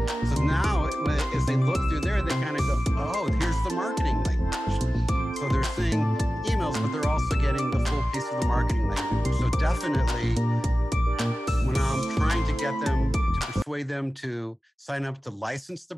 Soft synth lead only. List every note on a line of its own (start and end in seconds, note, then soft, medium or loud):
0.09 0.38 A#5 loud
0.37 0.66 C6 loud
0.64 1.21 D6 loud
1.20 1.63 C6 loud
1.62 1.77 D6 loud
1.75 2.33 E6 loud
2.31 2.61 C6 loud
2.59 3.16 D6 loud
3.14 3.42 C6 medium
3.42 3.68 B5 loud
3.70 3.96 A5 medium
3.98 4.49 A5 loud
4.53 5.10 A5 loud
5.09 5.36 D6 loud
5.36 5.88 C6 medium
5.92 6.18 A5 medium
6.20 6.77 A5 loud
6.76 7.05 C6 medium
7.03 7.33 D6 loud
7.31 7.60 E6 loud
7.59 7.88 D6 medium
7.87 8.16 C6 medium
8.14 8.41 A#5 medium
8.42 8.94 A#5 loud
8.98 9.23 A#5 medium
9.25 9.55 C6 loud
9.53 9.82 D6 loud
9.81 10.36 A#5 loud
10.37 10.88 A#5 medium
10.92 11.44 D6 loud
11.48 11.60 E6 loud
11.75 12.33 D6 loud
12.31 12.61 C6 loud
12.59 12.86 B5 loud
12.87 12.99 A5 loud
13.14 13.62 D6 loud